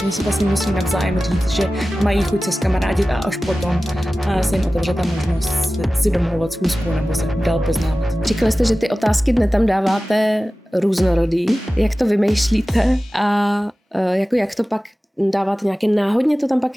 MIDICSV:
0, 0, Header, 1, 7, 480
1, 0, Start_track
1, 0, Tempo, 402685
1, 1200, Time_signature, 4, 2, 24, 8
1, 17263, End_track
2, 0, Start_track
2, 0, Title_t, "Ambient pad"
2, 0, Program_c, 0, 92
2, 0, Note_on_c, 0, 62, 89
2, 0, Note_on_c, 0, 69, 78
2, 742, Note_on_c, 0, 76, 95
2, 3120, Note_off_c, 0, 62, 0
2, 3120, Note_off_c, 0, 69, 0
2, 3120, Note_off_c, 0, 76, 0
2, 17263, End_track
3, 0, Start_track
3, 0, Title_t, "Synth pluck"
3, 0, Program_c, 1, 84
3, 0, Note_on_c, 1, 69, 92
3, 185, Note_off_c, 1, 69, 0
3, 364, Note_on_c, 1, 67, 91
3, 545, Note_off_c, 1, 67, 0
3, 720, Note_on_c, 1, 69, 94
3, 906, Note_off_c, 1, 69, 0
3, 1085, Note_on_c, 1, 69, 88
3, 1266, Note_off_c, 1, 69, 0
3, 1439, Note_on_c, 1, 73, 88
3, 1684, Note_off_c, 1, 73, 0
3, 1920, Note_on_c, 1, 69, 93
3, 2106, Note_off_c, 1, 69, 0
3, 2285, Note_on_c, 1, 67, 98
3, 2466, Note_off_c, 1, 67, 0
3, 2640, Note_on_c, 1, 65, 88
3, 2767, Note_off_c, 1, 65, 0
3, 2881, Note_on_c, 1, 69, 88
3, 3008, Note_off_c, 1, 69, 0
3, 17263, End_track
4, 0, Start_track
4, 0, Title_t, "Ambient pad"
4, 0, Program_c, 2, 92
4, 0, Note_on_c, 2, 50, 77
4, 0, Note_on_c, 2, 57, 71
4, 0, Note_on_c, 2, 65, 90
4, 3082, Note_off_c, 2, 57, 0
4, 3119, Note_on_c, 2, 55, 74
4, 6912, Note_off_c, 2, 50, 0
4, 6912, Note_off_c, 2, 65, 0
4, 6921, Note_off_c, 2, 55, 0
4, 6959, Note_on_c, 2, 73, 84
4, 6960, Note_on_c, 2, 57, 79
4, 6960, Note_on_c, 2, 64, 70
4, 10761, Note_off_c, 2, 57, 0
4, 10761, Note_off_c, 2, 64, 0
4, 10761, Note_off_c, 2, 73, 0
4, 17263, End_track
5, 0, Start_track
5, 0, Title_t, "Wobble bass"
5, 0, Program_c, 3, 39
5, 240, Note_on_c, 3, 38, 96
5, 461, Note_off_c, 3, 38, 0
5, 480, Note_on_c, 3, 38, 92
5, 825, Note_off_c, 3, 38, 0
5, 845, Note_on_c, 3, 38, 90
5, 1065, Note_off_c, 3, 38, 0
5, 1085, Note_on_c, 3, 38, 91
5, 1305, Note_off_c, 3, 38, 0
5, 1325, Note_on_c, 3, 33, 97
5, 1785, Note_off_c, 3, 33, 0
5, 1805, Note_on_c, 3, 38, 87
5, 2745, Note_off_c, 3, 38, 0
5, 3120, Note_on_c, 3, 38, 89
5, 3341, Note_off_c, 3, 38, 0
5, 3359, Note_on_c, 3, 38, 91
5, 3821, Note_off_c, 3, 38, 0
5, 4079, Note_on_c, 3, 38, 93
5, 4301, Note_off_c, 3, 38, 0
5, 4319, Note_on_c, 3, 38, 94
5, 4665, Note_off_c, 3, 38, 0
5, 4684, Note_on_c, 3, 38, 89
5, 4904, Note_off_c, 3, 38, 0
5, 4924, Note_on_c, 3, 38, 94
5, 5145, Note_off_c, 3, 38, 0
5, 5164, Note_on_c, 3, 33, 96
5, 5625, Note_off_c, 3, 33, 0
5, 5644, Note_on_c, 3, 38, 89
5, 6345, Note_off_c, 3, 38, 0
5, 6365, Note_on_c, 3, 38, 91
5, 6941, Note_off_c, 3, 38, 0
5, 6960, Note_on_c, 3, 33, 92
5, 7181, Note_off_c, 3, 33, 0
5, 7200, Note_on_c, 3, 33, 90
5, 7662, Note_off_c, 3, 33, 0
5, 7920, Note_on_c, 3, 33, 92
5, 8141, Note_off_c, 3, 33, 0
5, 8160, Note_on_c, 3, 33, 93
5, 8505, Note_off_c, 3, 33, 0
5, 8525, Note_on_c, 3, 33, 85
5, 8745, Note_off_c, 3, 33, 0
5, 8765, Note_on_c, 3, 33, 92
5, 8985, Note_off_c, 3, 33, 0
5, 9005, Note_on_c, 3, 31, 95
5, 9465, Note_off_c, 3, 31, 0
5, 9484, Note_on_c, 3, 33, 88
5, 10425, Note_off_c, 3, 33, 0
5, 17263, End_track
6, 0, Start_track
6, 0, Title_t, "Downlifter"
6, 0, Program_c, 4, 103
6, 0, Note_on_c, 4, 60, 74
6, 3120, Note_off_c, 4, 60, 0
6, 17263, End_track
7, 0, Start_track
7, 0, Title_t, "Drums"
7, 240, Note_on_c, 9, 38, 114
7, 240, Note_on_c, 9, 42, 78
7, 359, Note_off_c, 9, 38, 0
7, 359, Note_off_c, 9, 42, 0
7, 480, Note_on_c, 9, 42, 55
7, 599, Note_off_c, 9, 42, 0
7, 720, Note_on_c, 9, 42, 49
7, 761, Note_off_c, 9, 42, 0
7, 761, Note_on_c, 9, 42, 66
7, 800, Note_off_c, 9, 42, 0
7, 800, Note_on_c, 9, 42, 80
7, 919, Note_off_c, 9, 42, 0
7, 960, Note_on_c, 9, 42, 54
7, 1079, Note_off_c, 9, 42, 0
7, 1085, Note_on_c, 9, 42, 36
7, 1200, Note_off_c, 9, 42, 0
7, 1200, Note_on_c, 9, 42, 78
7, 1319, Note_off_c, 9, 42, 0
7, 1440, Note_on_c, 9, 42, 53
7, 1559, Note_off_c, 9, 42, 0
7, 1565, Note_on_c, 9, 36, 62
7, 1565, Note_on_c, 9, 38, 36
7, 1680, Note_on_c, 9, 42, 75
7, 1684, Note_off_c, 9, 36, 0
7, 1684, Note_off_c, 9, 38, 0
7, 1799, Note_off_c, 9, 42, 0
7, 1920, Note_on_c, 9, 42, 74
7, 2039, Note_off_c, 9, 42, 0
7, 2160, Note_on_c, 9, 38, 124
7, 2160, Note_on_c, 9, 42, 75
7, 2279, Note_off_c, 9, 38, 0
7, 2279, Note_off_c, 9, 42, 0
7, 2400, Note_on_c, 9, 36, 62
7, 2400, Note_on_c, 9, 42, 51
7, 2519, Note_off_c, 9, 36, 0
7, 2519, Note_off_c, 9, 42, 0
7, 2640, Note_on_c, 9, 42, 49
7, 2682, Note_off_c, 9, 42, 0
7, 2682, Note_on_c, 9, 42, 61
7, 2720, Note_off_c, 9, 42, 0
7, 2720, Note_on_c, 9, 42, 75
7, 2839, Note_off_c, 9, 42, 0
7, 2880, Note_on_c, 9, 42, 52
7, 2999, Note_off_c, 9, 42, 0
7, 3005, Note_on_c, 9, 42, 34
7, 3120, Note_off_c, 9, 42, 0
7, 3120, Note_on_c, 9, 36, 113
7, 3120, Note_on_c, 9, 42, 76
7, 3239, Note_off_c, 9, 36, 0
7, 3239, Note_off_c, 9, 42, 0
7, 3360, Note_on_c, 9, 42, 49
7, 3479, Note_off_c, 9, 42, 0
7, 3485, Note_on_c, 9, 36, 61
7, 3600, Note_on_c, 9, 42, 68
7, 3604, Note_off_c, 9, 36, 0
7, 3719, Note_off_c, 9, 42, 0
7, 3839, Note_on_c, 9, 42, 74
7, 3959, Note_off_c, 9, 42, 0
7, 4079, Note_on_c, 9, 38, 119
7, 4079, Note_on_c, 9, 42, 73
7, 4199, Note_off_c, 9, 38, 0
7, 4199, Note_off_c, 9, 42, 0
7, 4320, Note_on_c, 9, 42, 49
7, 4439, Note_off_c, 9, 42, 0
7, 4560, Note_on_c, 9, 42, 46
7, 4601, Note_off_c, 9, 42, 0
7, 4601, Note_on_c, 9, 42, 60
7, 4640, Note_off_c, 9, 42, 0
7, 4640, Note_on_c, 9, 42, 75
7, 4759, Note_off_c, 9, 42, 0
7, 4800, Note_on_c, 9, 42, 48
7, 4919, Note_off_c, 9, 42, 0
7, 4925, Note_on_c, 9, 42, 34
7, 5040, Note_off_c, 9, 42, 0
7, 5040, Note_on_c, 9, 42, 70
7, 5159, Note_off_c, 9, 42, 0
7, 5280, Note_on_c, 9, 42, 51
7, 5399, Note_off_c, 9, 42, 0
7, 5405, Note_on_c, 9, 36, 59
7, 5405, Note_on_c, 9, 38, 35
7, 5520, Note_on_c, 9, 42, 72
7, 5524, Note_off_c, 9, 36, 0
7, 5524, Note_off_c, 9, 38, 0
7, 5639, Note_off_c, 9, 42, 0
7, 5760, Note_on_c, 9, 42, 71
7, 5879, Note_off_c, 9, 42, 0
7, 6000, Note_on_c, 9, 38, 119
7, 6000, Note_on_c, 9, 42, 71
7, 6119, Note_off_c, 9, 38, 0
7, 6119, Note_off_c, 9, 42, 0
7, 6240, Note_on_c, 9, 36, 59
7, 6240, Note_on_c, 9, 42, 49
7, 6359, Note_off_c, 9, 36, 0
7, 6359, Note_off_c, 9, 42, 0
7, 6480, Note_on_c, 9, 42, 45
7, 6522, Note_off_c, 9, 42, 0
7, 6522, Note_on_c, 9, 42, 60
7, 6560, Note_off_c, 9, 42, 0
7, 6560, Note_on_c, 9, 42, 72
7, 6679, Note_off_c, 9, 42, 0
7, 6720, Note_on_c, 9, 42, 49
7, 6839, Note_off_c, 9, 42, 0
7, 6845, Note_on_c, 9, 42, 32
7, 6960, Note_on_c, 9, 36, 107
7, 6965, Note_off_c, 9, 42, 0
7, 7079, Note_off_c, 9, 36, 0
7, 7325, Note_on_c, 9, 36, 56
7, 7444, Note_off_c, 9, 36, 0
7, 7920, Note_on_c, 9, 38, 113
7, 8039, Note_off_c, 9, 38, 0
7, 9245, Note_on_c, 9, 36, 53
7, 9245, Note_on_c, 9, 38, 33
7, 9364, Note_off_c, 9, 36, 0
7, 9364, Note_off_c, 9, 38, 0
7, 9840, Note_on_c, 9, 38, 106
7, 9959, Note_off_c, 9, 38, 0
7, 10080, Note_on_c, 9, 36, 57
7, 10199, Note_off_c, 9, 36, 0
7, 10800, Note_on_c, 9, 36, 104
7, 10919, Note_off_c, 9, 36, 0
7, 11165, Note_on_c, 9, 36, 56
7, 11284, Note_off_c, 9, 36, 0
7, 11760, Note_on_c, 9, 38, 104
7, 11879, Note_off_c, 9, 38, 0
7, 13085, Note_on_c, 9, 36, 52
7, 13085, Note_on_c, 9, 38, 33
7, 13204, Note_off_c, 9, 36, 0
7, 13205, Note_off_c, 9, 38, 0
7, 13680, Note_on_c, 9, 38, 108
7, 13799, Note_off_c, 9, 38, 0
7, 13920, Note_on_c, 9, 36, 55
7, 14039, Note_off_c, 9, 36, 0
7, 14640, Note_on_c, 9, 36, 102
7, 14640, Note_on_c, 9, 38, 81
7, 14759, Note_off_c, 9, 36, 0
7, 14759, Note_off_c, 9, 38, 0
7, 15120, Note_on_c, 9, 36, 109
7, 15120, Note_on_c, 9, 49, 80
7, 15239, Note_off_c, 9, 36, 0
7, 15239, Note_off_c, 9, 49, 0
7, 17263, End_track
0, 0, End_of_file